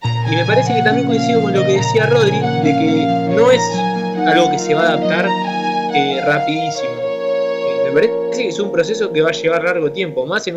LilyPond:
<<
  \new Staff \with { instrumentName = "Violin section" } { \time 4/4 \key bes \minor \tempo 4 = 138 bes''8 aes''4 ges''4 f''4 ees''8 | bes''8 aes''4 ges''8 f''8 f''4 des''8 | bes''8 aes''4 ges''4 f''4 ees''8 | bes''8 aes''4 ges''8 f''8 f''4 des''8 |
des''2. r4 | r1 | }
  \new Staff \with { instrumentName = "French horn section" } { \time 4/4 \key bes \minor << { bes'1~ | bes'1~ | bes'1~ | bes'1 |
<f bes des' bes'>1~ | <f bes des' bes'>1 | } \\ { <f bes des'>1~ | <f bes des'>1 | <ees ees'>1~ | <ees ees'>1 |
r1 | r1 | } >> }
  \new Staff \with { instrumentName = "Synth keys" } { \clef bass \time 4/4 \key bes \minor bes,8 des8 f8 bes8 des'8 bes8 f8 des8 | bes,8 des8 f8 bes8 des'8 bes8 f8 des8 | f8 ges8 bes8 ees'8 f'8 ees'8 bes8 ges8~ | ges2 r2 |
r1 | r1 | }
>>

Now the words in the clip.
Y me parece que también coincido con lo que decía Rodri, de que no es algo que se va a adaptar eh, rapidísimo. Eh, me parece que es un proceso que va a llevar largo tiempo, más en